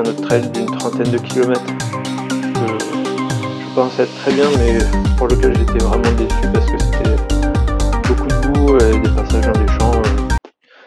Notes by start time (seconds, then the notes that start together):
Already playing: G3 D4 A#4, riser
0.05 D4 G4, snare, closed hi-hat, tambourine
0.18 D4 G4, closed hi-hat
0.30 G1 D5 G5, mid tom, open hi-hat, tambourine
0.43 D4 G5, closed hi-hat
0.54 C3 D#4 G4, closed hi-hat, tambourine
0.68 C4 C6, closed hi-hat
0.80 C2 G5, open hi-hat, tambourine
0.93 C4 C6, closed hi-hat
1.05 C4 F6, snare, closed hi-hat, mid tom, tambourine
1.18 G4, closed hi-hat
1.30 C2 C4 F6, open hi-hat, tambourine
1.43 C4 G5, closed hi-hat
1.55 G4, closed hi-hat, tambourine
1.68 C2 C4 C6, closed hi-hat
1.80 C2 G5, snare, mid tom, open hi-hat, tambourine
1.93 C4 C6, closed hi-hat
2.05 C4 F6, snare, closed hi-hat, tambourine
2.18 G4, snare, closed hi-hat
2.30 C2 C4 F6, open hi-hat, tambourine
2.43 C4 G5, snare, closed hi-hat
2.55 G4, closed hi-hat, mid tom, tambourine
2.68 C4 C6, closed hi-hat
2.80 C2 G5, open hi-hat, tambourine
2.93 C4 C6, snare, closed hi-hat
3.05 G4, snare, closed hi-hat, tambourine
3.18 C4 C6, closed hi-hat
3.30 C2 G5, mid tom, open hi-hat, tambourine
3.43 C4 C6, closed hi-hat
3.55 reverse cymbal
4.30 snare
4.43 snare
4.55 G3 D4 G4 A#4, kick, closed hi-hat, mid tom, crash, tambourine
4.68 G3 A#5, closed hi-hat
4.80 G1 G5, open hi-hat, tambourine
4.93 G3 A#5, closed hi-hat
5.05 G3 F6, kick, snare, closed hi-hat, tambourine
5.18 G4, closed hi-hat
5.30 G1 G3 F6, mid tom, open hi-hat, tambourine
5.43 G3 G5, closed hi-hat
5.55 G4, kick, closed hi-hat, tambourine
5.68 G1 G3 D5, closed hi-hat
5.80 G1 G3 G4, snare, open hi-hat, tambourine
5.93 G4, closed hi-hat
6.05 G3 G4, kick, snare, clap, closed hi-hat, mid tom, tambourine
6.18 G3 G4, snare, closed hi-hat
6.30 F1 A#4 G5, open hi-hat, tambourine
6.42 G3 G5, snare, closed hi-hat
6.55 C4 G4 A#4, kick, closed hi-hat, tambourine
6.68 D4 A#5, closed hi-hat
6.80 G1 G5, mid tom, open hi-hat, tambourine
6.93 D4 A#5, snare, closed hi-hat
7.05 D4 F6, kick, snare, closed hi-hat, tambourine
7.18 G4, closed hi-hat
7.30 G1 D4 F6, open hi-hat, tambourine
7.43 D4 G5, closed hi-hat
7.55 G4 A#4, kick, closed hi-hat, mid tom, tambourine
7.68 G1 D4 D5, closed hi-hat
7.80 G1 D4 G4, open hi-hat, tambourine
7.93 G4 A#4, closed hi-hat
8.04 D4 G4, kick, snare, clap, closed hi-hat, tambourine
8.18 D4 G4, closed hi-hat
8.30 F1 D5 G5, mid tom, open hi-hat, tambourine
8.43 D4 G5, closed hi-hat
8.55 C3 D#4 G4, kick, closed hi-hat, tambourine
8.67 C4 C6, closed hi-hat
8.80 C2 G5, open hi-hat, tambourine
8.93 C4 C6, closed hi-hat
9.04 C4 F6, kick, snare, closed hi-hat, mid tom, tambourine
9.18 G4, closed hi-hat
9.30 C2 C4 F6, open hi-hat, tambourine
9.42 C4 G5, closed hi-hat
9.54 G4, kick, closed hi-hat, tambourine
9.68 C2 C4 D#5, closed hi-hat
9.80 C2 C4 G4, snare, mid tom, open hi-hat, tambourine
9.93 G4, closed hi-hat
10.04 C4 G4, kick, snare, clap, closed hi-hat, tambourine
10.17 C4 G4, snare, closed hi-hat
10.30 A#1 A#4 G5, open hi-hat, tambourine